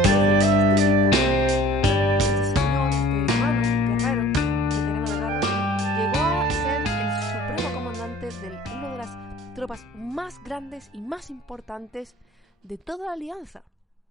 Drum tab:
HH |x-x-x-x-x-x-|x-x-x-x-x-x-|x-x-x-x-x-x-|x-x-x-x-x-x-|
SD |------o-----|------o-----|------o-----|------o-----|
T1 |------------|------------|------------|------------|
T2 |------------|------------|------------|------------|
BD |o---------o-|o-o---------|o---------o-|o-o---------|

HH |x-x-x-x-x-x-|x-x-x-------|
SD |------------|-------o-ooo|
T1 |------------|------o-----|
T2 |------------|--------o---|
BD |o-----o---o-|o-o-o-------|